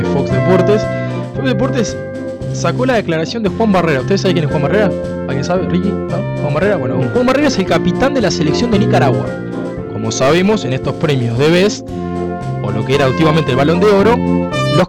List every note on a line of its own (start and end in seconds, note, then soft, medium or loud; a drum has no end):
0.00 0.21 F2 medium
0.00 0.12 F3 medium
0.00 0.13 F3 medium
0.00 0.12 D4 medium
0.00 0.13 D4 medium
0.00 0.13 F4 medium
0.00 0.15 A#4 medium
0.00 0.30 D5 loud
0.04 snare soft
0.17 snare soft
0.29 0.73 B1 medium
0.29 1.05 C5 loud
0.29 1.05 E5 loud
0.29 concert bass drum medium
0.29 snare medium
0.56 0.65 F3 medium
0.56 0.65 G#3 medium
0.56 0.65 D4 medium
0.56 0.65 F4 medium
0.70 snare medium
0.81 1.21 B1 medium
0.81 concert bass drum medium
0.81 snare medium
1.07 1.18 F3 medium
1.07 1.18 G#3 soft
1.07 1.18 D4 soft
1.07 1.18 D4 medium
1.07 1.18 F4 soft
1.07 1.20 B4 medium
1.07 1.19 D5 medium
1.07 snare soft
1.22 snare soft
1.34 1.78 C2 medium
1.34 2.89 G4 medium
1.34 2.89 C5 medium
1.34 concert bass drum medium
1.61 1.71 E3 soft
1.61 1.71 G3 soft
1.61 1.71 C4 soft
1.61 1.71 C4 medium
1.61 1.71 E4 soft
1.61 snare soft
1.87 2.31 G1 medium
1.87 concert bass drum medium
1.87 snare medium
2.13 2.23 E3 soft
2.13 2.24 G3 soft
2.13 2.23 C4 soft
2.13 2.24 C4 soft
2.13 2.24 E4 soft
2.13 snare soft
2.27 snare soft
2.40 2.84 C2 medium
2.40 concert bass drum medium
2.40 snare medium
2.67 2.76 E3 soft
2.67 2.76 G3 soft
2.67 2.76 C4 soft
2.67 2.76 E4 soft
2.92 3.36 G1 soft
2.92 concert bass drum medium
2.92 snare medium
3.19 3.28 E3 soft
3.19 3.29 G3 soft
3.19 3.29 C4 soft
3.19 3.29 E4 soft
3.45 3.89 F2 medium
3.45 4.21 C4 medium
3.45 4.20 F4 medium
3.45 concert bass drum medium
3.45 crash medium
3.71 3.81 F3 soft
3.71 3.81 A3 medium
3.71 3.82 A3 soft
3.71 3.81 C4 medium
3.71 3.82 C4 soft
3.71 snare medium
3.97 4.42 C2 medium
3.97 concert bass drum medium
3.97 snare medium
4.24 4.34 F3 soft
4.24 4.34 A3 soft
4.24 4.34 A3 medium
4.24 4.34 C4 soft
4.24 4.34 C4 medium
4.24 4.36 F4 medium
4.24 4.49 A4 medium
4.24 snare soft
4.37 snare soft
4.48 4.94 F2 medium
4.48 5.26 A4 medium
4.48 5.25 C5 medium
4.48 concert bass drum medium
4.48 snare medium
4.77 4.87 F3 soft
4.77 4.86 A#3 medium
4.77 4.87 A#3 soft
4.77 4.86 D4 medium
4.77 4.87 D4 medium
4.90 snare medium
5.03 5.47 F2 medium
5.03 concert bass drum medium
5.03 snare medium
5.28 5.39 F3 soft
5.28 5.39 A#3 soft
5.28 5.39 A#3 medium
5.28 5.39 D4 medium
5.28 5.42 G4 medium
5.28 5.55 A#4 medium
5.28 snare soft
5.42 snare soft
5.55 6.00 F2 medium
5.55 6.04 F4 medium
5.55 6.05 A4 medium
5.55 concert bass drum medium
5.82 5.91 F3 medium
5.82 5.93 F3 medium
5.82 5.91 C4 medium
5.82 5.92 C4 medium
5.82 5.93 F4 medium
5.82 snare medium
6.08 6.52 C2 medium
6.08 6.62 A#4 medium
6.08 6.62 D5 loud
6.08 concert bass drum medium
6.08 snare medium
6.35 6.44 F3 medium
6.35 6.45 F3 medium
6.35 6.44 C4 medium
6.35 6.45 C4 medium
6.35 6.44 F4 soft
6.35 snare medium
6.48 snare soft
6.61 7.05 A1 medium
6.61 6.98 A4 medium
6.61 7.01 C5 medium
6.61 concert bass drum medium
6.61 snare medium
6.88 6.97 F3 medium
6.88 6.98 F3 medium
6.88 6.97 C4 medium
6.88 6.98 C4 medium
6.88 6.98 F4 medium
7.01 7.38 G4 medium
7.01 7.38 A#4 medium
7.01 snare medium
7.14 7.54 A1 medium
7.14 concert bass drum medium
7.14 snare medium
7.39 7.50 F3 medium
7.39 7.50 C4 medium
7.39 7.50 F4 medium
7.39 7.65 A4 medium
7.39 7.51 C5 medium
7.39 snare medium
7.54 snare medium
7.65 8.11 A#1 medium
7.65 8.42 D4 medium
7.65 8.41 F4 medium
7.65 concert bass drum medium
7.65 crash soft
7.94 8.03 F3 medium
7.94 8.03 D4 medium
7.94 8.03 F4 medium
7.94 snare medium
8.20 8.63 F2 medium
8.20 concert bass drum medium
8.20 snare medium
8.45 8.56 F3 medium
8.45 8.56 D4 medium
8.45 8.70 E4 medium
8.45 8.56 F4 medium
8.45 8.72 G4 medium
8.45 snare medium
8.60 snare medium
8.71 9.16 B1 medium
8.71 9.08 F4 medium
8.71 9.09 G#4 medium
8.71 concert bass drum medium
8.71 snare medium
8.98 9.08 F3 medium
8.98 9.08 D4 medium
8.98 9.08 F4 medium
9.11 9.24 G#4 medium
9.11 9.25 C5 medium
9.11 snare medium
9.24 9.69 A#1 medium
9.24 9.61 G4 medium
9.24 9.64 A#4 medium
9.24 concert bass drum medium
9.24 snare medium
9.51 9.60 E3 medium
9.51 9.61 G3 medium
9.51 9.61 C4 medium
9.51 9.61 E4 medium
9.51 snare soft
9.64 9.70 E4 medium
9.64 9.77 G4 medium
9.64 snare soft
9.77 10.22 A1 medium
9.77 11.58 F4 medium
9.77 11.58 A4 medium
9.77 concert bass drum medium
10.04 10.13 F3 soft
10.04 10.14 A3 soft
10.04 10.13 C4 medium
10.04 10.14 C4 soft
10.04 10.14 F4 medium
10.04 snare soft
10.30 10.74 A1 medium
10.30 11.11 F3 medium
10.30 concert bass drum medium
10.30 snare medium
10.56 10.66 F3 medium
10.56 10.66 A3 soft
10.56 10.66 C4 soft
10.56 10.66 C4 medium
10.56 10.66 F4 soft
10.56 snare soft
10.70 snare soft
10.82 11.26 A1 medium
10.82 concert bass drum medium
10.82 snare medium
11.09 11.18 F3 medium
11.09 11.19 A3 soft
11.09 11.38 A3 medium
11.09 11.18 C4 soft
11.09 11.19 C4 soft
11.09 11.18 F4 soft
11.35 11.79 A1 medium
11.35 11.89 C4 medium
11.35 concert bass drum medium
11.35 snare medium
11.62 11.71 F3 soft
11.62 11.72 A3 soft
11.62 11.71 C4 soft
11.62 11.72 C4 soft
11.62 11.72 F4 soft
11.87 12.32 F2 medium
11.87 12.63 F4 medium
11.87 12.64 F5 medium
11.87 concert bass drum medium
11.87 crash medium
12.15 12.24 A3 medium
12.15 12.25 A3 medium
12.15 12.24 C4 medium
12.15 12.24 F4 medium
12.15 12.24 A4 medium
12.15 snare medium
12.40 12.84 C2 medium
12.40 12.90 C4 medium
12.40 concert bass drum medium
12.40 snare medium
12.66 12.77 A3 medium
12.66 12.78 A3 medium
12.66 12.76 C4 medium
12.66 12.77 C4 medium
12.66 12.78 F4 medium
12.66 12.76 A4 medium
12.66 12.92 A4 medium
12.66 12.94 A5 medium
12.66 snare soft
12.80 snare soft
12.93 13.38 F2 medium
12.93 13.06 D4 medium
12.93 13.68 C5 loud
12.93 13.69 C6 medium
12.93 concert bass drum medium
12.93 snare medium
13.19 13.29 A#3 medium
13.19 13.30 A#3 medium
13.19 13.29 D4 medium
13.19 13.30 D4 medium
13.19 13.32 F4 medium
13.19 13.30 F4 medium
13.19 13.29 A#4 medium
13.33 snare medium
13.46 13.86 F2 medium
13.46 13.58 E4 medium
13.46 concert bass drum medium
13.46 snare medium
13.72 13.81 A#3 medium
13.72 13.82 A#3 medium
13.72 14.00 D4 medium
13.72 13.82 D4 medium
13.72 13.83 F4 medium
13.72 13.82 A#4 medium
13.72 13.99 A#4 medium
13.72 13.79 A#5 medium
13.72 snare medium
13.86 snare soft
13.99 14.43 F2 medium
13.99 14.51 C4 medium
13.99 14.48 A4 medium
13.99 14.48 A5 medium
13.99 concert bass drum medium
14.24 14.34 F3 medium
14.24 14.35 F3 medium
14.24 14.34 C4 medium
14.24 14.35 C4 medium
14.24 14.34 F4 medium
14.24 14.34 C5 medium
14.24 snare medium
14.51 14.80 C2 medium
14.51 14.80 D4 medium
14.51 14.80 D5 loud
14.51 14.80 D6 loud
14.51 concert bass drum medium
14.51 snare medium